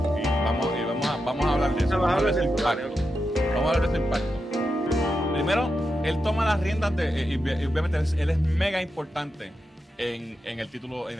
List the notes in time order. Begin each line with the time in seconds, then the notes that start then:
Already playing: D#2 D#3 G3 A#3 D4 F4 G4
0.04 D5
0.24 D2 A#3 D4 G4, kick, closed hi-hat
0.62 A#1 A#3 D4 G4 A#4, closed hi-hat
1.02 snare, closed hi-hat
1.39 G#1 F3 A#3 C4 D#4 F4, closed hi-hat
1.44 G#2
1.80 G#1, kick, closed hi-hat
2.18 G#1 C5, closed hi-hat
2.58 A#4, snare, closed hi-hat
2.96 G#1, kick, snare, closed hi-hat
3.15 G#4
3.35 A#1 F3 A#3 C4 C5, kick, closed hi-hat
3.74 G1 A#4, kick, closed hi-hat
4.14 snare, closed hi-hat
4.51 F3 A#3 C4 D#4 F4, closed hi-hat
4.86 D#3 G3
4.90 D#2 A#3 D4 A#4, kick, open hi-hat
4.97 D4 F4
5.03 G4